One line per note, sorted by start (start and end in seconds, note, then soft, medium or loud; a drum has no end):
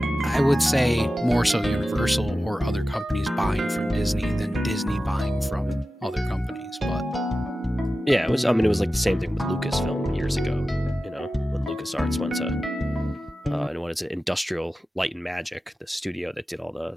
0.00 0.31 D2 loud
0.00 0.34 F3 medium
0.00 0.34 A#3 medium
0.00 0.34 D#4 medium
0.00 0.31 F4 medium
0.00 0.34 G#4 medium
0.00 0.34 C#5 medium
0.00 0.20 C#6 loud
0.20 0.35 C6 loud
0.34 1.06 D#2 loud
0.34 0.93 F3 medium
0.34 0.93 A#3 medium
0.34 0.93 D#4 medium
0.34 0.93 G#4 medium
0.34 0.93 C#5 medium
0.34 0.52 A#5 medium
0.52 0.81 C#4 medium
0.52 0.67 G#5 medium
0.66 0.84 F#5 medium
0.85 1.13 F#4 medium
0.85 0.99 A#4 medium
0.98 1.57 F3 medium
0.98 1.57 A#3 medium
0.98 1.57 D#4 medium
0.98 1.57 G#4 medium
0.98 1.16 C#5 medium
1.17 1.31 F5 medium
1.17 muted fingered electric bass stroke soft
1.31 1.47 A#1 medium
1.31 1.60 D#4 medium
1.31 1.49 F#5 medium
1.48 1.64 F5 medium
1.48 muted fingered electric bass stroke soft
1.63 1.79 C#2 medium
1.63 2.79 F3 medium
1.63 1.92 A#3 medium
1.63 2.79 A#3 medium
1.63 2.79 D#4 medium
1.63 2.79 G#4 medium
1.63 1.97 C5 medium
1.63 1.81 D#5 medium
1.83 1.97 C#5 medium
1.95 2.24 C#2 loud
1.95 2.25 A#3 medium
1.95 2.17 C5 medium
2.28 2.44 F2 medium
2.28 2.57 D#4 medium
2.46 muted fingered electric bass stroke soft
2.61 2.89 C#2 loud
2.61 2.89 F4 loud
2.94 3.54 D#5 medium
3.10 3.23 C#2 medium
3.10 3.39 D#4 medium
3.26 3.55 F3 medium
3.26 3.55 A#3 medium
3.26 3.55 D#4 medium
3.26 3.55 G#4 medium
3.26 3.55 C5 medium
3.43 3.56 G#1 medium
3.43 3.71 F#4 medium
3.58 4.16 F3 medium
3.58 4.16 A#3 medium
3.58 4.16 D#4 medium
3.58 4.16 G#4 medium
3.58 4.16 C5 medium
3.58 3.90 F5 loud
3.76 muted fingered electric bass stroke soft
3.90 4.18 G#1 loud
3.90 4.18 D#4 medium
3.90 4.22 D#5 medium
4.22 4.38 G#1 loud
4.22 4.52 F3 medium
4.22 4.51 A#3 medium
4.22 4.52 A#3 medium
4.22 4.52 D#4 medium
4.22 4.52 G#4 medium
4.22 4.52 D#5 medium
4.54 4.70 C#2 medium
4.54 5.70 G#3 medium
4.54 4.83 B3 medium
4.54 5.70 C#4 medium
4.54 5.70 D#4 medium
4.54 5.70 F#4 medium
4.54 5.70 B4 medium
4.73 muted fingered electric bass stroke soft
4.87 5.02 B1 medium
4.87 5.15 D#4 medium
4.87 5.19 C#5 medium
5.05 5.46 C#2 medium
5.19 5.47 E4 medium
5.19 5.81 D#5 medium
5.52 5.80 C#2 medium
5.69 5.98 C#4 medium
6.02 6.30 F#4 medium
6.16 6.44 B1 medium
6.16 6.77 F#5 medium
6.49 6.77 D#4 medium
6.81 6.97 A#1 medium
6.81 7.10 D#3 medium
6.81 7.10 G#3 medium
6.81 7.10 B3 medium
6.81 7.10 C#4 medium
6.81 7.10 F#4 medium
6.81 7.10 C#5 medium
6.81 7.13 G#5 medium
7.13 8.29 F#3 medium
7.13 7.41 B3 medium
7.13 8.29 B3 medium
7.13 8.29 C#4 medium
7.13 8.29 E4 medium
7.13 8.29 A4 medium
7.13 8.08 F#5 medium
7.13 muted fingered electric bass stroke soft
7.31 7.44 B1 medium
7.46 7.74 D4 medium
7.46 muted fingered electric bass stroke soft
7.64 7.92 B1 medium
7.79 8.07 E4 medium
8.10 8.42 E5 medium
8.10 muted fingered electric bass stroke soft
8.28 8.56 B2 loud
8.28 8.56 C#4 medium
8.44 9.04 F#5 medium
8.60 8.89 E2 medium
8.60 8.89 F#4 medium
8.93 9.06 B1 medium
9.07 9.23 B1 loud
9.07 9.36 E4 medium
9.26 9.38 A1 medium
9.40 9.69 C#3 medium
9.40 9.69 F#3 medium
9.40 9.68 B3 medium
9.40 9.69 B3 medium
9.40 9.69 E4 medium
9.40 9.69 G#4 medium
9.58 muted fingered electric bass stroke soft
9.72 9.88 F#1 loud
9.72 10.88 C#3 medium
9.72 10.88 F#3 medium
9.72 10.00 B3 medium
9.72 10.88 B3 medium
9.72 10.88 E4 medium
9.72 10.88 A4 loud
9.91 muted fingered electric bass stroke soft
10.04 10.21 E1 loud
10.04 10.33 E4 medium
10.23 10.64 F#1 medium
10.37 10.65 F#4 medium
10.37 10.69 F#5 medium
10.69 10.98 F#1 medium
10.69 11.62 E5 medium
10.86 11.15 C#4 medium
11.19 11.48 F#4 medium
11.34 11.62 C#2 medium
11.66 11.94 E4 medium
11.66 11.99 C#5 medium
11.98 12.14 D2 medium
11.98 13.14 F#3 medium
11.98 13.14 B3 medium
11.98 12.27 B3 medium
11.98 13.14 C#4 medium
11.98 13.14 E4 medium
11.98 13.14 A4 medium
12.31 12.59 B3 medium
12.31 12.63 F#5 medium
12.31 muted fingered electric bass stroke soft
12.49 12.62 D2 medium
12.63 12.92 D4 medium
12.63 13.57 E5 loud
12.63 muted fingered electric bass stroke soft
12.81 13.09 D2 medium
12.96 13.24 E4 medium
13.28 muted fingered electric bass stroke soft
13.46 13.68 D3 loud
13.46 13.68 C#4 medium
13.63 13.68 C#5 medium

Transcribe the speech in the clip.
I would say more so Universal or other companies buying from Disney than Disney buying from other companies. But Yeah, it was. I mean, it was like the same thing with Lucasfilm years ago. You know, when LucasArts went to, uh, and what is it, Industrial Light and Magic, the studio that did all the